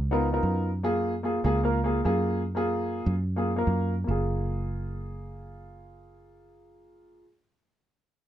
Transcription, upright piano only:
0, 0, Header, 1, 2, 480
1, 0, Start_track
1, 0, Key_signature, 6, "major"
1, 0, Tempo, 405405
1, 987, Time_signature, 4, 2, 24, 8
1, 9800, End_track
2, 0, Start_track
2, 0, Title_t, "Upright piano"
2, 0, Program_c, 0, 0
2, 131, Note_on_c, 0, 59, 94
2, 136, Note_on_c, 0, 63, 82
2, 144, Note_on_c, 0, 65, 88
2, 149, Note_on_c, 0, 70, 98
2, 308, Note_off_c, 0, 59, 0
2, 310, Note_off_c, 0, 63, 0
2, 314, Note_off_c, 0, 65, 0
2, 316, Note_off_c, 0, 70, 0
2, 377, Note_on_c, 0, 59, 77
2, 385, Note_on_c, 0, 63, 71
2, 388, Note_on_c, 0, 65, 70
2, 400, Note_on_c, 0, 70, 93
2, 803, Note_off_c, 0, 59, 0
2, 807, Note_off_c, 0, 63, 0
2, 808, Note_off_c, 0, 65, 0
2, 814, Note_off_c, 0, 70, 0
2, 987, Note_on_c, 0, 58, 83
2, 994, Note_on_c, 0, 65, 87
2, 1001, Note_on_c, 0, 68, 107
2, 1323, Note_off_c, 0, 58, 0
2, 1327, Note_off_c, 0, 65, 0
2, 1330, Note_off_c, 0, 68, 0
2, 1458, Note_on_c, 0, 58, 76
2, 1466, Note_on_c, 0, 65, 80
2, 1481, Note_on_c, 0, 68, 100
2, 1631, Note_off_c, 0, 58, 0
2, 1635, Note_off_c, 0, 65, 0
2, 1642, Note_off_c, 0, 68, 0
2, 1706, Note_on_c, 0, 58, 99
2, 1712, Note_on_c, 0, 65, 85
2, 1726, Note_on_c, 0, 68, 115
2, 1875, Note_off_c, 0, 58, 0
2, 1878, Note_off_c, 0, 65, 0
2, 1885, Note_off_c, 0, 68, 0
2, 1933, Note_on_c, 0, 58, 89
2, 1946, Note_on_c, 0, 65, 82
2, 1952, Note_on_c, 0, 70, 91
2, 2108, Note_off_c, 0, 58, 0
2, 2115, Note_off_c, 0, 65, 0
2, 2118, Note_off_c, 0, 70, 0
2, 2177, Note_on_c, 0, 58, 89
2, 2185, Note_on_c, 0, 65, 87
2, 2199, Note_on_c, 0, 68, 98
2, 2350, Note_off_c, 0, 58, 0
2, 2354, Note_off_c, 0, 65, 0
2, 2361, Note_off_c, 0, 68, 0
2, 2421, Note_on_c, 0, 58, 89
2, 2429, Note_on_c, 0, 65, 84
2, 2436, Note_on_c, 0, 68, 107
2, 2844, Note_off_c, 0, 58, 0
2, 2848, Note_off_c, 0, 65, 0
2, 2852, Note_off_c, 0, 68, 0
2, 3017, Note_on_c, 0, 58, 86
2, 3032, Note_on_c, 0, 65, 85
2, 3041, Note_on_c, 0, 68, 104
2, 3694, Note_off_c, 0, 58, 0
2, 3702, Note_off_c, 0, 65, 0
2, 3706, Note_off_c, 0, 68, 0
2, 3982, Note_on_c, 0, 58, 85
2, 3991, Note_on_c, 0, 65, 73
2, 4002, Note_on_c, 0, 68, 91
2, 4153, Note_off_c, 0, 58, 0
2, 4157, Note_off_c, 0, 65, 0
2, 4162, Note_off_c, 0, 68, 0
2, 4218, Note_on_c, 0, 58, 84
2, 4228, Note_on_c, 0, 65, 65
2, 4243, Note_on_c, 0, 70, 92
2, 4643, Note_off_c, 0, 58, 0
2, 4648, Note_off_c, 0, 65, 0
2, 4655, Note_off_c, 0, 70, 0
2, 4785, Note_on_c, 0, 58, 68
2, 4822, Note_on_c, 0, 65, 70
2, 4863, Note_on_c, 0, 68, 79
2, 8523, Note_off_c, 0, 58, 0
2, 8560, Note_off_c, 0, 65, 0
2, 8600, Note_off_c, 0, 68, 0
2, 9800, End_track
0, 0, End_of_file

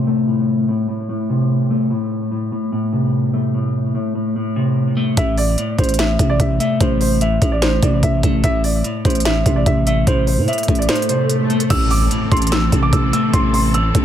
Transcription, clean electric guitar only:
0, 0, Header, 1, 2, 480
1, 0, Start_track
1, 0, Key_signature, 0, "minor"
1, 0, Tempo, 408163
1, 322, Time_signature, 4, 2, 24, 8
1, 16522, End_track
2, 0, Start_track
2, 0, Title_t, "Clean electric guitar"
2, 0, Program_c, 0, 27
2, 0, Note_on_c, 0, 45, 93
2, 0, Note_on_c, 0, 48, 86
2, 84, Note_on_c, 0, 57, 87
2, 309, Note_off_c, 0, 45, 0
2, 323, Note_on_c, 0, 45, 93
2, 791, Note_off_c, 0, 45, 0
2, 803, Note_off_c, 0, 48, 0
2, 805, Note_on_c, 0, 45, 88
2, 1030, Note_off_c, 0, 45, 0
2, 1044, Note_on_c, 0, 45, 80
2, 1270, Note_off_c, 0, 45, 0
2, 1283, Note_off_c, 0, 57, 0
2, 1285, Note_on_c, 0, 45, 90
2, 1524, Note_on_c, 0, 48, 85
2, 2003, Note_on_c, 0, 57, 92
2, 2229, Note_off_c, 0, 45, 0
2, 2243, Note_off_c, 0, 57, 0
2, 2243, Note_on_c, 0, 45, 91
2, 2244, Note_off_c, 0, 48, 0
2, 2709, Note_off_c, 0, 45, 0
2, 2724, Note_on_c, 0, 45, 81
2, 2951, Note_off_c, 0, 45, 0
2, 2966, Note_on_c, 0, 45, 76
2, 3188, Note_off_c, 0, 45, 0
2, 3202, Note_on_c, 0, 45, 92
2, 3441, Note_on_c, 0, 48, 81
2, 3924, Note_on_c, 0, 57, 86
2, 4153, Note_off_c, 0, 45, 0
2, 4167, Note_on_c, 0, 45, 89
2, 4630, Note_off_c, 0, 45, 0
2, 4642, Note_off_c, 0, 48, 0
2, 4644, Note_on_c, 0, 45, 91
2, 4869, Note_off_c, 0, 45, 0
2, 4883, Note_on_c, 0, 45, 77
2, 5112, Note_off_c, 0, 45, 0
2, 5123, Note_off_c, 0, 57, 0
2, 5126, Note_on_c, 0, 45, 92
2, 5364, Note_on_c, 0, 48, 79
2, 5842, Note_on_c, 0, 57, 82
2, 6067, Note_off_c, 0, 45, 0
2, 6081, Note_on_c, 0, 45, 87
2, 6083, Note_off_c, 0, 57, 0
2, 6084, Note_off_c, 0, 48, 0
2, 6550, Note_off_c, 0, 45, 0
2, 6564, Note_on_c, 0, 45, 82
2, 6787, Note_off_c, 0, 45, 0
2, 6801, Note_on_c, 0, 45, 76
2, 7026, Note_off_c, 0, 45, 0
2, 7040, Note_on_c, 0, 45, 94
2, 7283, Note_on_c, 0, 48, 84
2, 7763, Note_on_c, 0, 57, 92
2, 7989, Note_off_c, 0, 45, 0
2, 8003, Note_on_c, 0, 45, 97
2, 8470, Note_off_c, 0, 45, 0
2, 8483, Note_off_c, 0, 48, 0
2, 8484, Note_on_c, 0, 45, 91
2, 8709, Note_off_c, 0, 45, 0
2, 8724, Note_on_c, 0, 45, 80
2, 8950, Note_off_c, 0, 45, 0
2, 8963, Note_off_c, 0, 57, 0
2, 8964, Note_on_c, 0, 45, 89
2, 9206, Note_on_c, 0, 48, 85
2, 9684, Note_on_c, 0, 57, 89
2, 9908, Note_off_c, 0, 45, 0
2, 9923, Note_off_c, 0, 57, 0
2, 9923, Note_on_c, 0, 45, 91
2, 9925, Note_off_c, 0, 48, 0
2, 10389, Note_off_c, 0, 45, 0
2, 10403, Note_on_c, 0, 45, 81
2, 10631, Note_off_c, 0, 45, 0
2, 10645, Note_on_c, 0, 45, 74
2, 10868, Note_off_c, 0, 45, 0
2, 10882, Note_on_c, 0, 45, 93
2, 11121, Note_on_c, 0, 48, 83
2, 11604, Note_on_c, 0, 57, 87
2, 11833, Note_off_c, 0, 45, 0
2, 11847, Note_on_c, 0, 45, 92
2, 12310, Note_off_c, 0, 45, 0
2, 12322, Note_off_c, 0, 48, 0
2, 12324, Note_on_c, 0, 45, 89
2, 12549, Note_off_c, 0, 45, 0
2, 12563, Note_on_c, 0, 45, 73
2, 12792, Note_off_c, 0, 45, 0
2, 12803, Note_off_c, 0, 57, 0
2, 12806, Note_on_c, 0, 45, 93
2, 13045, Note_on_c, 0, 48, 80
2, 13523, Note_on_c, 0, 57, 78
2, 13749, Note_off_c, 0, 45, 0
2, 13763, Note_off_c, 0, 57, 0
2, 13763, Note_on_c, 0, 45, 91
2, 13764, Note_off_c, 0, 48, 0
2, 14231, Note_off_c, 0, 45, 0
2, 14245, Note_on_c, 0, 45, 86
2, 14468, Note_off_c, 0, 45, 0
2, 14482, Note_on_c, 0, 45, 75
2, 14707, Note_off_c, 0, 45, 0
2, 14721, Note_on_c, 0, 45, 98
2, 14963, Note_on_c, 0, 48, 88
2, 15444, Note_on_c, 0, 57, 95
2, 15670, Note_off_c, 0, 45, 0
2, 15684, Note_on_c, 0, 45, 97
2, 16151, Note_off_c, 0, 45, 0
2, 16163, Note_off_c, 0, 48, 0
2, 16165, Note_on_c, 0, 45, 88
2, 16389, Note_off_c, 0, 45, 0
2, 16403, Note_on_c, 0, 45, 81
2, 16522, Note_off_c, 0, 45, 0
2, 16522, Note_off_c, 0, 57, 0
2, 16522, End_track
0, 0, End_of_file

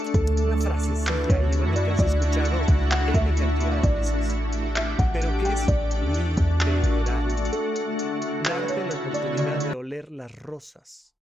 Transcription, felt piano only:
0, 0, Header, 1, 2, 480
1, 0, Start_track
1, 0, Key_signature, 2, "major"
1, 0, Tempo, 461538
1, 149, Time_signature, 4, 2, 24, 8
1, 10123, End_track
2, 0, Start_track
2, 0, Title_t, "Felt piano"
2, 0, Program_c, 0, 0
2, 0, Note_on_c, 0, 74, 106
2, 108, Note_off_c, 0, 74, 0
2, 145, Note_on_c, 0, 69, 98
2, 1065, Note_off_c, 0, 69, 0
2, 1116, Note_on_c, 0, 71, 72
2, 1341, Note_off_c, 0, 71, 0
2, 1351, Note_on_c, 0, 73, 86
2, 1801, Note_off_c, 0, 73, 0
2, 1824, Note_on_c, 0, 74, 72
2, 2054, Note_off_c, 0, 74, 0
2, 2074, Note_on_c, 0, 74, 95
2, 2990, Note_off_c, 0, 74, 0
2, 3027, Note_on_c, 0, 78, 87
2, 3256, Note_off_c, 0, 78, 0
2, 3268, Note_on_c, 0, 76, 81
2, 3947, Note_off_c, 0, 76, 0
2, 3986, Note_on_c, 0, 74, 92
2, 4906, Note_off_c, 0, 74, 0
2, 4943, Note_on_c, 0, 76, 85
2, 5174, Note_off_c, 0, 76, 0
2, 5188, Note_on_c, 0, 78, 83
2, 5640, Note_off_c, 0, 78, 0
2, 5668, Note_on_c, 0, 79, 80
2, 5896, Note_off_c, 0, 79, 0
2, 5909, Note_on_c, 0, 74, 106
2, 7787, Note_off_c, 0, 74, 0
2, 7825, Note_on_c, 0, 69, 101
2, 8745, Note_off_c, 0, 69, 0
2, 8797, Note_on_c, 0, 71, 68
2, 9021, Note_off_c, 0, 71, 0
2, 9032, Note_on_c, 0, 73, 86
2, 9481, Note_off_c, 0, 73, 0
2, 9505, Note_on_c, 0, 74, 76
2, 9735, Note_off_c, 0, 74, 0
2, 9756, Note_on_c, 0, 74, 94
2, 10123, Note_off_c, 0, 74, 0
2, 10123, End_track
0, 0, End_of_file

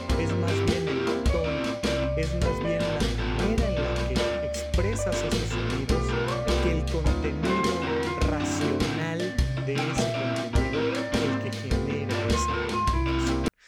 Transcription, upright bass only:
0, 0, Header, 1, 3, 480
1, 0, Start_track
1, 0, Tempo, 580833
1, 81, Time_signature, 4, 2, 24, 8
1, 11141, End_track
2, 0, Start_track
2, 0, Title_t, "Upright bass"
2, 0, Program_c, 0, 32
2, 76, Note_on_c, 0, 43, 89
2, 543, Note_off_c, 0, 43, 0
2, 556, Note_on_c, 0, 40, 91
2, 1023, Note_off_c, 0, 40, 0
2, 1038, Note_on_c, 0, 38, 85
2, 1335, Note_off_c, 0, 38, 0
2, 1512, Note_on_c, 0, 36, 83
2, 1981, Note_off_c, 0, 36, 0
2, 1993, Note_on_c, 0, 31, 80
2, 2461, Note_off_c, 0, 31, 0
2, 2474, Note_on_c, 0, 33, 90
2, 2942, Note_off_c, 0, 33, 0
2, 2958, Note_on_c, 0, 35, 77
2, 3424, Note_off_c, 0, 35, 0
2, 3435, Note_on_c, 0, 38, 82
2, 3902, Note_off_c, 0, 38, 0
2, 3917, Note_on_c, 0, 31, 88
2, 4383, Note_off_c, 0, 31, 0
2, 4393, Note_on_c, 0, 33, 92
2, 4861, Note_off_c, 0, 33, 0
2, 4869, Note_on_c, 0, 35, 73
2, 5339, Note_off_c, 0, 35, 0
2, 5352, Note_on_c, 0, 36, 79
2, 5820, Note_off_c, 0, 36, 0
2, 5833, Note_on_c, 0, 38, 80
2, 6301, Note_off_c, 0, 38, 0
2, 6310, Note_on_c, 0, 40, 90
2, 6780, Note_off_c, 0, 40, 0
2, 6792, Note_on_c, 0, 42, 85
2, 7261, Note_off_c, 0, 42, 0
2, 7275, Note_on_c, 0, 45, 77
2, 7743, Note_off_c, 0, 45, 0
2, 7753, Note_on_c, 0, 48, 91
2, 8222, Note_off_c, 0, 48, 0
2, 8233, Note_on_c, 0, 46, 94
2, 8702, Note_off_c, 0, 46, 0
2, 8719, Note_on_c, 0, 45, 79
2, 9185, Note_off_c, 0, 45, 0
2, 9198, Note_on_c, 0, 44, 86
2, 9664, Note_off_c, 0, 44, 0
2, 9675, Note_on_c, 0, 43, 88
2, 10142, Note_off_c, 0, 43, 0
2, 10158, Note_on_c, 0, 38, 94
2, 10624, Note_off_c, 0, 38, 0
2, 10640, Note_on_c, 0, 36, 76
2, 11104, Note_off_c, 0, 36, 0
2, 11141, End_track
3, 0, Start_track
3, 0, Title_t, "Muted upright bass strokes"
3, 1351, Note_on_c, 9, 29, 35
3, 1434, Note_off_c, 9, 29, 0
3, 11141, End_track
0, 0, End_of_file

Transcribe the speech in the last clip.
es más bien el tono, es más bien la manera en la que expresas esos sonidos que el contenido racional de ese contenido el que genera esa comunicación.